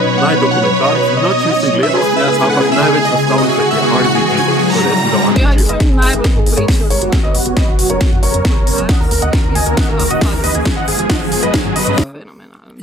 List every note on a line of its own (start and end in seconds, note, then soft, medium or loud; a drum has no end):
0.00 1.80 B2 medium
0.00 1.80 F#3 medium
0.00 1.80 C#4 medium
0.00 1.79 D#4 medium
0.00 1.74 C#5 loud
0.07 0.16 B4 medium
0.18 0.27 F#5 medium
0.29 0.38 B4 medium
0.40 0.49 B4 medium
0.51 0.60 F#5 medium
0.62 0.71 B4 medium
0.73 0.82 B4 medium
0.84 0.93 D#5 medium
0.95 1.04 B4 medium
1.06 1.15 B4 medium
1.17 1.74 D#5 medium
1.83 5.33 C#3 medium
1.83 5.33 G#3 medium
1.83 5.33 B3 medium
1.83 5.33 E4 medium
1.83 2.63 B4 loud
1.83 1.92 E5 loud
1.83 riser medium
1.94 2.03 G#4 medium
2.06 2.14 G#4 medium
2.16 2.25 E5 medium
2.27 2.36 G#4 medium
2.38 2.47 G#4 medium
2.49 2.58 F#5 medium
2.61 2.70 G#4 medium
2.71 3.29 G#4 medium
2.71 2.81 E5 medium
2.82 2.91 G#4 medium
2.94 3.03 G#4 medium
3.05 3.14 D#5 medium
3.16 3.25 G#4 medium
3.27 3.36 G#4 medium
3.38 5.27 F#4 loud
3.38 3.47 D#5 medium
3.49 3.58 G#4 medium
3.60 3.69 G#4 medium
3.71 3.80 E5 medium
3.82 3.91 G#4 medium
3.93 4.02 G#4 medium
4.04 4.13 F#5 medium
4.15 4.24 G#4 medium
4.26 4.35 G#4 medium
4.37 4.46 G#5 medium
4.48 4.57 G#4 medium
4.59 4.68 G#4 medium
4.70 5.27 A#5 loud
5.36 7.11 G#3 medium
5.36 8.86 B3 medium
5.36 7.11 D#4 medium
5.36 5.45 B4 medium
5.36 5.45 D#5 loud
5.36 kick loud
5.36 snare soft
5.36 closed hi-hat medium
5.36 riser medium
5.47 5.55 G#1 medium
5.47 5.56 G#4 medium
5.58 5.66 G#1 medium
5.58 5.67 G#4 medium
5.58 open hi-hat loud
5.69 5.77 G#1 medium
5.69 5.78 B4 medium
5.69 5.78 D#5 medium
5.69 closed hi-hat medium
5.80 5.89 G#4 medium
5.80 kick loud
5.80 snare soft
5.80 closed hi-hat medium
5.91 5.99 G#1 medium
5.91 6.00 G#4 medium
6.02 6.10 G#1 loud
6.02 6.11 G#4 medium
6.02 6.11 E5 medium
6.02 open hi-hat loud
6.13 6.21 G#1 medium
6.13 6.22 G#4 medium
6.13 closed hi-hat medium
6.24 6.33 B4 medium
6.24 6.33 D#5 medium
6.24 kick loud
6.24 snare medium
6.24 closed hi-hat medium
6.35 6.43 G#2 medium
6.35 6.44 G#4 medium
6.35 6.45 G#4 medium
6.46 6.55 G#1 medium
6.46 6.55 G#4 medium
6.46 6.56 G#4 medium
6.46 open hi-hat loud
6.57 6.66 G#2 medium
6.57 6.67 A#4 medium
6.57 6.66 C#5 medium
6.57 6.67 C#5 medium
6.57 closed hi-hat medium
6.68 6.77 G#4 medium
6.68 6.78 G#4 medium
6.68 kick loud
6.68 snare medium
6.68 open hi-hat medium
6.79 6.88 G#1 medium
6.79 6.88 G#4 medium
6.79 6.89 G#4 medium
6.90 6.99 G#1 loud
6.90 7.00 A#4 medium
6.90 6.99 C#5 medium
6.90 7.00 C#5 medium
6.90 open hi-hat loud
7.01 7.10 G#1 medium
7.01 7.10 F#4 medium
7.01 7.11 F#4 medium
7.01 closed hi-hat medium
7.12 8.87 F#3 medium
7.12 10.62 C#4 medium
7.12 7.22 F#4 medium
7.12 kick loud
7.12 snare soft
7.12 closed hi-hat medium
7.23 7.32 F#1 medium
7.23 7.33 B4 medium
7.23 7.32 D#5 medium
7.23 7.33 D#5 medium
7.34 7.43 F#1 loud
7.34 7.44 F#4 medium
7.34 open hi-hat loud
7.46 7.54 F#1 medium
7.46 7.55 F#4 medium
7.46 closed hi-hat medium
7.56 7.66 B4 medium
7.56 7.66 D#5 medium
7.56 kick loud
7.56 snare medium
7.56 closed hi-hat medium
7.68 7.76 F#1 medium
7.68 7.77 F#4 medium
7.78 7.87 F#1 loud
7.78 7.88 F#4 medium
7.78 open hi-hat loud
7.90 7.98 F#1 medium
7.90 7.99 A#4 medium
7.90 7.99 C#5 medium
7.90 closed hi-hat medium
8.01 8.10 F#4 medium
8.01 kick loud
8.01 snare medium
8.01 closed hi-hat medium
8.12 8.20 F#2 medium
8.12 8.21 F#4 medium
8.23 8.31 F#1 loud
8.23 8.80 A#4 medium
8.23 8.80 C#5 medium
8.23 8.80 C#5 loud
8.23 open hi-hat loud
8.34 8.42 F#2 medium
8.34 closed hi-hat medium
8.45 kick loud
8.45 snare medium
8.45 closed hi-hat medium
8.56 8.64 F#1 medium
8.67 8.75 F#1 medium
8.67 open hi-hat loud
8.78 8.86 F#1 medium
8.78 closed hi-hat medium
8.89 10.64 D#3 medium
8.89 10.64 A#3 medium
8.89 10.64 F#4 medium
8.89 8.98 D#5 medium
8.89 8.98 F#5 medium
8.89 8.98 F#5 loud
8.89 kick loud
8.89 snare medium
8.89 closed hi-hat medium
9.00 9.08 D#2 medium
9.00 9.09 A#4 medium
9.11 9.19 D#2 loud
9.11 9.20 A#4 medium
9.11 open hi-hat loud
9.22 9.30 D#2 medium
9.22 9.31 D#5 medium
9.22 9.31 F#5 medium
9.22 9.31 F#5 loud
9.22 closed hi-hat medium
9.33 9.42 A#4 medium
9.33 kick loud
9.33 snare medium
9.33 closed hi-hat medium
9.44 9.52 D#2 medium
9.44 9.53 A#4 medium
9.55 9.63 D#2 loud
9.55 9.64 D#5 medium
9.55 9.64 G#5 medium
9.55 open hi-hat loud
9.66 9.74 D#2 loud
9.66 9.75 A#4 medium
9.66 closed hi-hat medium
9.77 9.86 D#5 medium
9.77 9.86 F#5 medium
9.77 kick loud
9.77 snare medium
9.77 closed hi-hat medium
9.88 9.96 D#1 medium
9.88 9.97 A#4 medium
9.99 10.07 D#2 medium
9.99 10.08 A#4 medium
9.99 open hi-hat loud
10.10 10.18 D#1 medium
10.10 10.19 F#4 medium
10.10 10.19 D#5 loud
10.10 10.20 D#5 medium
10.10 closed hi-hat medium
10.21 10.30 A#4 medium
10.21 10.31 A#4 medium
10.21 kick loud
10.21 snare medium
10.21 open hi-hat medium
10.33 10.41 D#2 medium
10.33 10.42 A#4 medium
10.44 10.52 D#2 medium
10.44 10.53 B4 medium
10.44 10.53 D#5 loud
10.44 open hi-hat loud
10.54 10.63 D#2 medium
10.54 10.63 G#4 medium
10.54 10.64 G#4 medium
10.54 closed hi-hat medium
10.65 12.04 G#3 medium
10.65 12.04 B3 medium
10.65 12.04 D#4 medium
10.65 10.75 G#4 medium
10.65 kick loud
10.65 snare medium
10.65 closed hi-hat medium
10.76 10.85 G#1 medium
10.76 10.86 D#5 medium
10.76 10.86 F#5 medium
10.87 10.96 G#1 loud
10.87 10.96 G#4 medium
10.87 10.97 G#4 medium
10.87 open hi-hat loud
10.98 11.07 G#1 medium
10.98 11.08 G#4 medium
10.98 closed hi-hat medium
11.09 11.19 D#5 medium
11.09 11.19 F#5 medium
11.09 kick loud
11.09 snare medium
11.09 closed hi-hat medium
11.21 11.29 G#1 medium
11.21 11.30 G#4 medium
11.31 11.40 G#1 loud
11.31 11.41 G#4 medium
11.31 open hi-hat loud
11.43 11.51 G#1 loud
11.43 11.52 B4 medium
11.43 11.52 D#5 medium
11.43 11.52 D#5 loud
11.43 closed hi-hat medium
11.54 11.63 G#4 medium
11.54 kick loud
11.54 snare medium
11.54 closed hi-hat medium
11.65 11.73 G#2 medium
11.65 11.74 G#4 medium
11.76 11.84 G#1 loud
11.76 12.04 B4 medium
11.76 12.04 D#5 loud
11.76 12.04 D#5 medium
11.76 open hi-hat loud
11.87 11.95 G#2 medium
11.87 closed hi-hat medium
11.98 kick loud
11.98 snare medium
11.98 closed hi-hat medium